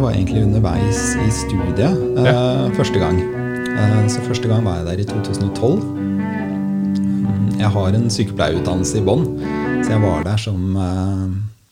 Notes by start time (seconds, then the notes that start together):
Already playing: C#2 A#2 C#3 A#3 C#4 F#4
0.07 A#2
0.28 C#2 A#3 C#4 F#4
0.50 A#2
0.71 C#3 E3 A#3 C#4 F#4
0.75 A#3
0.94 A#2 B3
1.16 C#2 A#3
1.37 A#2
1.58 B2 F#3 B3 D4 F#4
1.80 F#3
2.01 B2 B3 D4 F#4
2.24 F#3
2.45 B2 F#3 G3 B3 D4 F#4
2.67 F#3 A3
2.88 B2 B3 D4 F#4
3.11 F#3
3.33 B2 B3
3.54 F#3
3.75 B2 B3 D4 F#4
3.98 F#3
4.20 B2 F#3 B3 D4 F#4
4.42 F#3
4.64 B2
4.86 F#3
5.07 G2 D3 G3 B3 D4 G4
5.30 D3
5.52 G2 G3 B3 D4 G4
5.73 D3
5.95 G2 G3 B3 D4 G4
6.17 D3 A3
6.39 G2 G3 B3 D4 G4
6.61 D3
6.82 G2
7.03 D3
7.25 G2 G3 B3 D4 G4
7.47 D3
7.68 G2 G3 B3 D4 G4
7.90 D3
8.11 G2
8.33 D3
8.54 D2 D3 E3 A3 D4 F#4
8.76 A2
8.97 F#3 A3 D4 F#4
9.20 D3
9.40 E3 F#3 A3 D4 F#4
9.63 D3 B3
9.83 F#3 A3 D4 F#4
10.06 A2